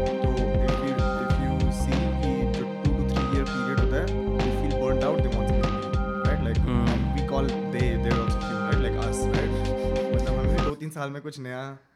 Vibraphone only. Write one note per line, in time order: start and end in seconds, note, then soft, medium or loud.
0.00 1.30 G#3 medium
0.00 1.30 G4 medium
0.00 1.30 C5 medium
0.07 0.36 G3 medium
0.37 1.28 G3 medium
0.66 1.29 D#6 loud
0.99 1.30 F6 loud
1.29 1.60 G3 medium
1.62 1.91 G3 medium
1.92 2.52 G3 medium
2.23 3.78 A#4 loud
2.54 2.85 G3 medium
2.86 3.78 G3 medium
3.15 3.77 D#6 loud
3.48 3.78 F6 loud
3.77 6.25 G4 medium
4.09 6.25 G#3 medium
4.71 6.25 C5 medium
5.02 5.31 G3 medium
5.32 6.22 G3 medium
5.61 6.24 D#6 loud
5.94 6.25 F6 loud
6.24 6.55 G3 medium
6.57 6.85 G3 medium
6.87 7.47 G3 medium
7.18 8.72 A#4 loud
7.49 7.79 G3 medium
7.80 8.73 G3 medium
8.10 8.72 D#6 loud
8.43 8.73 F6 loud
8.72 10.70 G4 medium
9.04 10.70 G#3 medium
9.66 10.70 C5 medium
9.97 10.26 G3 medium
10.27 10.70 G3 medium
10.56 10.70 D#6 loud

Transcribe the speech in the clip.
तो if you if you see कि जो two two three year period होता है they feel burn out they want something new right like and we call they they're also human right like us right मतलब हमें भी दो तीन साल में कुछ नया